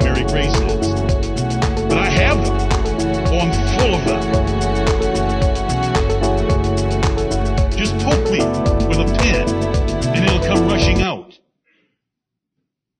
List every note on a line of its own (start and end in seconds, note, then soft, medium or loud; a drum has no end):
0.00 0.77 F#1 loud
0.00 8.35 E3 medium
0.00 1.86 A3 medium
0.00 11.03 A3 medium
0.00 8.35 C#4 medium
0.00 1.86 E4 medium
0.00 8.34 F#4 medium
0.00 1.87 F#4 medium
0.00 1.87 G#4 medium
0.00 0.08 C#5 loud
0.00 1.88 C#5 medium
0.00 kick loud
0.00 closed hi-hat medium
0.00 shaker soft
0.15 closed hi-hat soft
0.15 shaker soft
0.28 shaker medium
0.43 shaker soft
0.55 0.67 A4 medium
0.55 kick loud
0.55 clap loud
0.55 closed hi-hat medium
0.55 shaker soft
0.69 0.76 A4 medium
0.69 closed hi-hat soft
0.69 shaker soft
0.82 1.31 F#1 medium
0.82 0.94 E4 medium
0.82 shaker medium
0.96 shaker soft
1.09 1.17 C#5 loud
1.09 kick loud
1.09 closed hi-hat medium
1.09 shaker soft
1.23 closed hi-hat soft
1.23 shaker soft
1.36 1.57 B1 medium
1.36 shaker medium
1.50 closed hi-hat soft
1.50 shaker soft
1.63 2.12 F#1 medium
1.63 1.75 A4 medium
1.63 kick loud
1.63 clap loud
1.63 closed hi-hat medium
1.63 shaker soft
1.77 1.84 A4 medium
1.77 closed hi-hat soft
1.77 shaker soft
1.89 2.14 A3 medium
1.89 2.14 E4 medium
1.89 2.03 E4 medium
1.89 2.14 F#4 medium
1.89 2.14 G#4 medium
1.89 2.15 C#5 loud
1.89 shaker medium
2.04 shaker soft
2.15 2.94 F#1 loud
2.15 4.02 A3 medium
2.15 4.02 E4 medium
2.15 4.03 F#4 medium
2.15 4.04 G#4 medium
2.15 2.25 C#5 loud
2.15 kick loud
2.15 closed hi-hat medium
2.15 shaker soft
2.19 4.04 C#5 medium
2.31 closed hi-hat soft
2.31 shaker soft
2.45 shaker medium
2.59 shaker soft
2.71 2.84 A4 medium
2.71 kick loud
2.71 clap loud
2.71 closed hi-hat medium
2.71 shaker soft
2.85 2.92 A4 medium
2.85 closed hi-hat soft
2.85 shaker soft
2.98 3.48 F#1 medium
2.98 3.11 E4 medium
2.98 shaker medium
3.14 shaker soft
3.25 3.33 C#5 medium
3.25 kick loud
3.25 closed hi-hat medium
3.25 shaker soft
3.40 closed hi-hat soft
3.40 shaker soft
3.52 3.73 F#1 medium
3.52 shaker medium
3.67 closed hi-hat soft
3.67 shaker soft
3.79 4.29 F#1 medium
3.79 3.92 A4 medium
3.79 kick loud
3.79 clap loud
3.79 closed hi-hat medium
3.79 shaker soft
3.93 4.00 A4 loud
3.93 closed hi-hat soft
3.93 shaker soft
4.05 4.30 A3 medium
4.05 4.18 E4 medium
4.05 4.30 E4 medium
4.05 4.30 F#4 medium
4.05 4.31 G#4 medium
4.05 4.31 C#5 loud
4.05 shaker medium
4.21 shaker soft
4.32 5.10 F#1 loud
4.32 6.19 A3 medium
4.32 6.19 E4 medium
4.32 6.20 F#4 medium
4.32 6.20 G#4 medium
4.32 4.41 C#5 loud
4.32 kick loud
4.32 closed hi-hat medium
4.32 shaker soft
4.36 6.21 C#5 loud
4.47 closed hi-hat soft
4.47 shaker soft
4.61 shaker medium
4.75 shaker soft
4.87 4.99 A4 medium
4.87 kick loud
4.87 clap loud
4.87 closed hi-hat medium
4.87 shaker medium
5.01 5.08 A4 medium
5.01 closed hi-hat soft
5.01 shaker soft
5.14 5.64 F#1 medium
5.14 5.27 E4 medium
5.14 shaker medium
5.29 shaker soft
5.41 5.49 C#5 medium
5.41 kick loud
5.41 closed hi-hat medium
5.41 shaker soft
5.55 closed hi-hat soft
5.55 shaker soft
5.69 5.90 B1 loud
5.69 shaker medium
5.83 closed hi-hat soft
5.83 shaker soft
5.95 6.45 F#1 loud
5.95 6.08 A4 medium
5.95 kick loud
5.95 clap loud
5.95 closed hi-hat medium
5.95 shaker soft
6.09 6.17 A4 loud
6.09 closed hi-hat soft
6.09 shaker soft
6.21 6.46 A3 medium
6.21 6.46 E4 medium
6.21 6.35 E4 medium
6.21 6.46 F#4 medium
6.21 6.46 G#4 medium
6.21 6.47 C#5 loud
6.21 shaker medium
6.37 shaker soft
6.48 7.26 F#1 loud
6.48 8.35 A3 medium
6.48 8.35 E4 medium
6.48 8.36 F#4 medium
6.48 8.36 G#4 medium
6.48 6.57 C#5 loud
6.48 kick loud
6.48 closed hi-hat medium
6.48 shaker soft
6.52 8.37 C#5 medium
6.64 closed hi-hat soft
6.64 shaker soft
6.78 shaker medium
6.91 closed hi-hat soft
6.91 shaker soft
7.04 7.16 A4 medium
7.04 kick loud
7.04 clap loud
7.04 closed hi-hat medium
7.04 shaker soft
7.17 7.24 A4 medium
7.17 closed hi-hat soft
7.17 shaker soft
7.31 7.80 F#1 medium
7.31 7.43 E4 medium
7.31 shaker medium
7.45 shaker soft
7.58 7.65 C#5 medium
7.58 kick loud
7.58 closed hi-hat medium
7.58 shaker soft
7.72 closed hi-hat soft
7.72 shaker soft
7.85 8.06 F#1 medium
7.85 shaker medium
7.99 closed hi-hat soft
7.99 shaker soft
8.11 8.33 B1 medium
8.11 8.24 A4 medium
8.11 kick loud
8.11 clap medium
8.11 closed hi-hat medium
8.11 shaker soft
8.25 8.33 A4 loud
8.25 closed hi-hat soft
8.25 shaker soft
8.38 8.60 F#1 medium
8.38 11.03 D3 medium
8.38 8.62 B3 medium
8.38 11.03 B3 medium
8.38 8.63 E4 medium
8.38 8.51 E4 medium
8.38 11.03 E4 medium
8.38 8.63 F#4 medium
8.38 8.63 A4 medium
8.38 8.63 D5 loud
8.38 shaker medium
8.54 shaker soft
8.65 9.42 F#1 loud
8.65 10.51 B3 medium
8.65 10.52 E4 medium
8.65 10.52 F#4 medium
8.65 10.53 A4 medium
8.65 8.73 D5 loud
8.65 10.53 D5 medium
8.65 kick loud
8.65 closed hi-hat medium
8.65 shaker soft
8.80 closed hi-hat soft
8.80 high conga medium
8.80 shaker soft
8.93 shaker medium
9.06 low conga medium
9.06 shaker soft
9.20 9.32 B4 medium
9.20 kick loud
9.20 clap loud
9.20 closed hi-hat medium
9.20 shaker soft
9.34 9.41 B4 loud
9.34 closed hi-hat soft
9.34 shaker soft
9.47 9.96 F#1 medium
9.47 9.60 E4 medium
9.47 high conga medium
9.47 shaker medium
9.62 muted conga medium
9.62 shaker soft
9.74 9.81 D5 medium
9.74 kick loud
9.74 closed hi-hat medium
9.74 shaker soft
9.88 closed hi-hat soft
9.88 muted conga medium
9.88 shaker soft
10.01 10.22 B1 loud
10.01 shaker medium
10.16 closed hi-hat soft
10.16 high conga medium
10.16 shaker soft
10.28 10.77 F#1 medium
10.28 10.41 B4 medium
10.28 kick loud
10.28 clap loud
10.28 closed hi-hat medium
10.28 shaker soft
10.42 10.49 B4 loud
10.42 closed hi-hat soft
10.42 shaker soft
10.54 10.78 B3 medium
10.54 10.67 E4 medium
10.54 10.79 E4 medium
10.54 10.79 F#4 medium
10.54 10.79 A4 medium
10.54 10.79 D5 loud
10.54 muted conga soft
10.54 shaker medium
10.69 shaker soft
10.80 11.03 F#1 loud
10.80 11.03 B3 medium
10.80 11.03 E4 medium
10.80 11.03 F#4 medium
10.80 11.03 A4 medium
10.80 10.90 D5 loud
10.80 11.03 D5 loud
10.80 kick medium
10.80 closed hi-hat medium
10.80 shaker soft
10.96 closed hi-hat soft
10.96 high conga medium
10.96 shaker soft